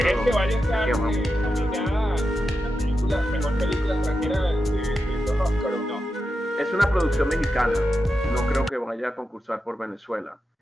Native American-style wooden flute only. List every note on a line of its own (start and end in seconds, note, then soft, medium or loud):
0.00 0.63 C#5 loud
0.63 0.96 B4 loud
0.94 1.25 G#4 medium
1.26 1.71 B4 medium
2.17 2.75 A#4 loud
3.10 3.42 B4 loud
3.40 4.35 A#4 loud
4.34 4.48 G4 medium
4.48 6.13 G#4 medium
6.14 6.21 B4 medium
6.20 6.83 A#4 loud
6.82 7.76 B4 loud
7.75 8.05 C#5 loud
8.06 8.68 C#5 loud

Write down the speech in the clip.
¿Crees que vaya a estar eh, nominada en la película, mejor película extranjera de, de los Oscars o no? Es una producción mexicana. No creo que vaya a concursar por Venezuela.